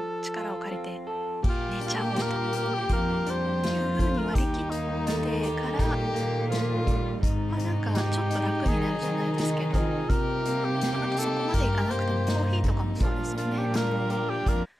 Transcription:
Already playing: clean electric guitar F3, cor anglais A4
0.36 clean electric guitar F4
0.71 clean electric guitar C4 F4
1.07 clean electric guitar A4
1.43 clean electric guitar A#2, cello A#2, string section D3 G3 A#3 F4, violin G4, kick, crash
1.49 cor anglais F4
1.81 clean electric guitar D4, closed hi-hat
1.86 cor anglais F4
1.95 cor anglais A4
2.02 cor anglais G4
2.16 clean electric guitar F4, vibraphone A#4, snare, closed hi-hat
2.22 cor anglais A#4
2.53 clean electric guitar G4, cor anglais A#4, closed hi-hat
2.74 cor anglais G4
2.89 cello F2, clean electric guitar F4, cor anglais A#4, kick, closed hi-hat
3.26 cello F2, clean electric guitar D4, cor anglais C5, closed hi-hat
3.62 clean electric guitar C3, violin F4, snare, closed hi-hat
3.98 clean electric guitar D3, cor anglais C5, kick, closed hi-hat
4.17 cor anglais A#4
4.34 cello D#2, clean electric guitar D#3, string section D#3 G3 G4, violin D#4, cor anglais G4, kick, closed hi-hat
4.70 clean electric guitar A#3, cor anglais D#4, closed hi-hat
5.07 clean electric guitar D#4, vibraphone A4, snare, closed hi-hat
5.43 clean electric guitar G4, closed hi-hat
5.79 cello A#2, clean electric guitar D#4, violin G4, kick, closed hi-hat
6.14 cello A#2, clean electric guitar A#3, closed hi-hat
6.50 clean electric guitar F3, violin F4, snare, closed hi-hat
6.86 clean electric guitar G3, kick, closed hi-hat
7.21 clean electric guitar G#2, cello G#2, string section C3 G#3 D#4, violin D#4, kick, closed hi-hat
7.57 clean electric guitar C4, closed hi-hat
7.95 clean electric guitar D#4, cor anglais G4, snare, closed hi-hat
8.31 clean electric guitar D#4, closed hi-hat
8.66 cello D#3, clean electric guitar D#4, cor anglais G#4, kick, closed hi-hat
9.02 cello D#3, clean electric guitar C4, closed hi-hat
9.38 clean electric guitar D#4, cor anglais G#4, snare, closed hi-hat
9.74 clean electric guitar C4, vibraphone F4, cor anglais G#4, kick, closed hi-hat
10.08 clean electric guitar C3, cello C3, string section G3 A#3, violin G4, cor anglais A#4, kick, closed hi-hat
10.45 clean electric guitar A#3, closed hi-hat
10.64 cor anglais G4
10.81 clean electric guitar D#4, snare, closed hi-hat
11.18 clean electric guitar D#4, cor anglais A4, closed hi-hat
11.54 cello G2, cor anglais A#4, kick, closed hi-hat
11.90 cello G2, clean electric guitar A#3, cor anglais C5, closed hi-hat
12.27 violin D#4, snare, closed hi-hat
12.64 clean electric guitar C3, kick, closed hi-hat
13.00 clean electric guitar A#2 F3 D4, cello A#2, string section D3 F4, violin D4, cor anglais F4, kick, closed hi-hat
13.37 clean electric guitar D4, cor anglais F4, closed hi-hat
13.58 cor anglais G4
13.74 clean electric guitar F4, cor anglais A#4, snare, closed hi-hat
14.10 clean electric guitar G4, cor anglais A#4, closed hi-hat
14.30 cor anglais G4
14.46 cello F2, clean electric guitar F4, cor anglais A#4, kick, closed hi-hat

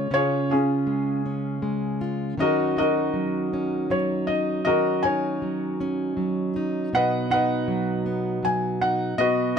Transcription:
Already playing: steel-string acoustic guitar C#4, felt piano C#5
0.11 steel-string acoustic guitar C#3 C#4, felt piano C#5
0.15 felt piano F4 G#4
0.50 felt piano C#4 F4 G#4, steel-string acoustic guitar F4
0.87 steel-string acoustic guitar G#3
1.26 steel-string acoustic guitar C#4
1.62 steel-string acoustic guitar G#3
2.01 steel-string acoustic guitar F4
2.38 steel-string acoustic guitar D#3 F#3 C#4 D#4 F#4, felt piano D#5
2.42 felt piano F#4 A#4
2.77 steel-string acoustic guitar D#4, felt piano F#4 A#4 D#5
3.13 steel-string acoustic guitar F#3
3.53 steel-string acoustic guitar C#4
3.90 steel-string acoustic guitar F#3, felt piano C#5
4.27 steel-string acoustic guitar D#4, felt piano D#5
4.65 steel-string acoustic guitar D#3 C#4, felt piano F#4 A#4 D#5
5.03 steel-string acoustic guitar D#4, felt piano C#5 G#5
5.42 steel-string acoustic guitar F#3
5.80 steel-string acoustic guitar C#4
6.17 steel-string acoustic guitar F#3
6.56 steel-string acoustic guitar D#4
6.93 steel-string acoustic guitar B2 B3, felt piano B4 D#5 F#5
7.31 steel-string acoustic guitar D#4, felt piano B4 D#5 F#5
7.68 steel-string acoustic guitar F#3
8.06 steel-string acoustic guitar B3
8.43 steel-string acoustic guitar F#3, felt piano G#5
8.81 steel-string acoustic guitar D#4, felt piano F#5
9.18 steel-string acoustic guitar B2 B3, felt piano F#4 B4 D#5

